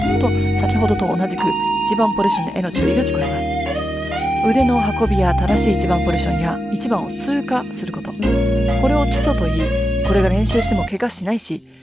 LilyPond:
<<
  \new Staff \with { instrumentName = "Lead electric guitar" } { \time 6/8 \key bes \minor \tempo 4. = 44 ges''4. bes''4 r8 | des''8 f''8 ees''8 g''4. | f''2 r4 | des''8 f''8 ees''8 des''8 ees''8 f''8 | }
  \new Staff \with { instrumentName = "Tine electric piano" } { \time 6/8 \key bes \minor <aes des' ees' ges' aes' bes'>2. | <g des' ees' f' bes'>2. | <aes des' ees' f' bes'>2. | <aes bes des' f' bes'>2. | }
  \new Staff \with { instrumentName = "Tonewheel organ" } { \time 6/8 \key bes \minor <bes ges'>2. | <des' g'>2. | <bes f'>2. | <aes des'>2. | }
  \new Staff \with { instrumentName = "Tonewheel organ" } { \clef bass \time 6/8 \key bes \minor ees2. | ees2.~ | ees2. | des2. | }
  \new Staff \with { instrumentName = "Fretless electric bass" } { \clef bass \time 6/8 \key bes \minor ges,,4 r2 | ees,2 ees,8 c,8 | des,4 r2 | bes,,2 bes,,8 f,,8 | }
>>